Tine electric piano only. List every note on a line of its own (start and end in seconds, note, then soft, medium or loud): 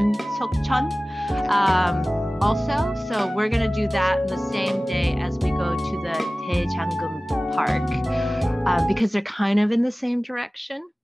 0.00 0.58 D3 medium
0.00 0.58 A3 medium
0.00 0.59 C#4 medium
0.00 0.62 E4 medium
0.00 1.69 C#5 soft
1.29 1.66 D3 medium
1.29 1.67 A3 medium
1.29 1.67 C#4 medium
1.29 1.68 F#4 medium
1.67 1.98 E3 medium
1.67 1.99 G#3 medium
1.67 1.99 D4 medium
1.67 2.00 F#4 medium
2.04 2.35 E3 medium
2.04 2.36 G#3 medium
2.04 2.36 D4 medium
2.04 2.37 G#4 medium
2.41 3.57 C#3 medium
2.41 3.58 A3 medium
2.41 3.58 B3 medium
2.41 2.51 G4 medium
2.50 3.62 G#4 medium
4.29 4.37 B2 medium
4.29 4.92 A3 medium
4.29 4.92 B3 medium
4.29 4.92 A4 medium
4.36 4.94 C#3 medium
5.04 5.35 C#3 medium
5.04 5.35 A3 soft
5.04 5.36 B3 soft
5.04 5.36 F#4 medium
5.41 6.58 D3 medium
5.41 6.58 A3 medium
5.41 6.58 C#4 medium
5.41 6.59 F#4 medium
7.30 7.67 D3 medium
7.30 7.67 A3 medium
7.30 7.68 C#4 medium
7.30 7.68 F#4 medium
7.68 7.99 E3 medium
7.68 7.99 B3 medium
7.68 8.00 C4 medium
7.68 8.00 F#4 medium
8.05 8.36 E3 medium
8.05 8.36 B3 medium
8.05 8.36 C4 medium
8.05 8.37 F#4 medium
8.43 9.00 B3 medium
8.43 8.51 C4 soft
8.43 9.00 G#4 medium
8.43 9.00 A4 medium
8.50 9.00 C#4 medium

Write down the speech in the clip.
Minsokchon. Okay. um also. So we're going to do that on the same day as we go to the Daejanggeum Park um, because they're kind of in the same direction.